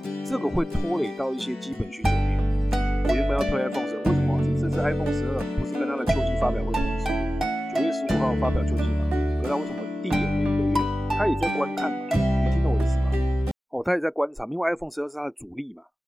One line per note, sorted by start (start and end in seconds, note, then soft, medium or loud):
0.00 0.69 D3 medium
0.00 1.37 G5 medium
0.04 0.70 G3 medium
0.04 0.71 B3 medium
0.04 0.71 G4 medium
0.70 1.04 D3 soft
0.70 1.04 G3 medium
0.70 1.05 B3 medium
0.70 1.03 G4 medium
1.04 1.39 G3 soft
1.04 1.38 B3 soft
1.04 1.37 G4 soft
1.38 1.71 F#3 medium
1.38 1.72 A3 medium
1.38 1.72 B3 medium
1.38 1.71 F#4 medium
1.72 2.05 A3 soft
1.72 2.04 B3 soft
1.72 2.05 F#4 soft
2.04 3.35 G1 medium
2.04 4.06 D3 medium
2.04 2.70 G3 medium
2.04 2.71 B3 medium
2.04 2.73 D4 medium
2.04 2.73 A4 medium
2.04 2.72 G5 medium
2.39 3.38 A3 soft
2.71 3.05 G3 soft
2.71 3.05 B3 soft
2.71 3.71 B3 medium
2.71 3.05 D4 medium
2.71 3.04 A4 soft
2.71 3.07 F#5 medium
3.05 3.38 B3 soft
3.05 4.13 D4 medium
3.05 3.39 D4 soft
3.05 3.39 A4 soft
3.09 3.42 E5 medium
3.38 3.72 G3 medium
3.38 4.38 A3 medium
3.38 3.73 B3 medium
3.38 3.72 D4 medium
3.38 3.70 A4 medium
3.38 3.73 D5 medium
3.72 4.13 B3 soft
3.72 4.05 B3 soft
3.72 4.05 D4 soft
3.72 4.06 A4 soft
3.72 5.71 D5 medium
4.05 5.37 F#1 medium
4.05 4.71 F#3 medium
4.05 6.07 F#3 medium
4.05 4.72 B3 medium
4.05 4.72 D4 medium
4.05 4.74 A4 medium
4.39 5.40 A3 soft
4.72 5.06 F#3 medium
4.72 5.73 B3 medium
4.72 5.07 B3 medium
4.72 5.06 D4 medium
4.72 5.05 A4 medium
5.06 5.38 B3 soft
5.06 6.14 D4 medium
5.06 5.39 D4 soft
5.06 5.39 A4 medium
5.39 5.73 F#3 medium
5.39 6.41 A3 medium
5.39 5.74 B3 medium
5.39 5.72 D4 medium
5.39 5.71 A4 medium
5.72 6.15 B3 medium
5.72 6.07 B3 soft
5.72 6.07 D4 soft
5.72 6.07 A4 soft
6.06 7.38 E1 medium
6.06 6.74 E3 medium
6.06 8.09 E3 medium
6.06 6.76 A3 medium
6.06 6.75 C#4 medium
6.06 6.77 E4 medium
6.06 6.78 E5 medium
6.41 7.41 A3 soft
6.74 7.09 E3 soft
6.74 7.09 A3 medium
6.74 7.08 C#4 medium
6.74 7.76 C#4 medium
6.74 7.07 E4 medium
6.74 7.05 A5 medium
7.06 7.42 C#4 soft
7.06 7.42 E4 soft
7.06 8.16 E4 medium
7.06 7.41 G5 medium
7.10 7.41 A3 soft
7.41 7.75 E3 medium
7.41 8.16 A3 medium
7.41 7.76 A3 medium
7.41 7.76 C#4 medium
7.41 7.75 E4 medium
7.41 7.76 F#5 medium
7.75 8.17 C#4 medium
7.75 8.10 C#4 soft
7.75 8.10 E4 soft
7.75 8.10 E5 medium
7.79 8.09 A3 soft
8.09 9.40 D2 medium
8.09 8.77 D3 medium
8.09 10.10 E3 medium
8.09 8.76 F#3 medium
8.09 8.77 A3 medium
8.09 8.78 D4 medium
8.09 8.77 E4 medium
8.09 9.73 D5 medium
8.44 9.44 A3 soft
8.77 9.10 F#3 soft
8.77 9.11 A3 medium
8.77 9.11 D4 soft
8.77 9.77 D4 medium
8.77 9.10 E4 soft
9.11 9.44 A3 soft
9.11 9.45 D4 soft
9.11 9.44 E4 soft
9.11 10.18 F#4 medium
9.44 10.11 F#3 medium
9.44 10.18 A3 medium
9.44 10.12 A3 medium
9.44 10.12 D4 medium
9.44 10.13 E4 medium
9.78 10.18 D4 soft
10.10 11.42 G1 medium
10.10 10.79 G2 medium
10.10 12.12 D3 medium
10.10 10.79 D3 medium
10.10 10.78 G3 medium
10.10 10.78 B3 medium
10.10 10.79 D4 medium
10.10 10.80 G4 medium
10.10 10.81 G5 medium
10.46 11.45 G3 soft
10.75 11.46 G3 soft
10.75 11.79 B3 medium
10.75 11.10 B5 medium
10.79 11.46 B3 soft
10.79 11.47 D4 medium
10.79 11.49 G4 medium
11.10 12.52 G4 medium
11.10 11.42 A5 medium
11.43 12.13 G3 soft
11.43 11.80 G3 medium
11.43 11.77 G5 medium
11.47 11.80 B3 medium
11.47 11.79 D4 medium
11.47 11.78 G4 medium
11.77 12.20 B3 soft
11.77 12.14 B3 soft
11.77 12.13 D4 soft
11.77 12.13 G4 soft
11.77 12.13 F#5 medium
11.82 12.13 G3 soft
12.11 13.44 C2 medium
12.11 12.80 C3 medium
12.11 12.79 E3 medium
12.11 13.51 G3 medium
12.11 12.80 G3 medium
12.11 12.81 C4 medium
12.11 13.51 E5 medium
12.15 12.82 G4 medium
12.46 13.46 C4 medium
12.80 13.13 E3 soft
12.80 13.14 G3 medium
12.80 13.12 C4 soft
12.80 13.51 E4 medium
12.80 13.11 G4 medium
13.12 13.46 G3 soft
13.12 13.47 C4 soft
13.12 13.46 G4 soft
13.12 13.51 G4 medium
13.47 13.51 E3 medium
13.47 13.51 G3 medium
13.47 13.51 C4 medium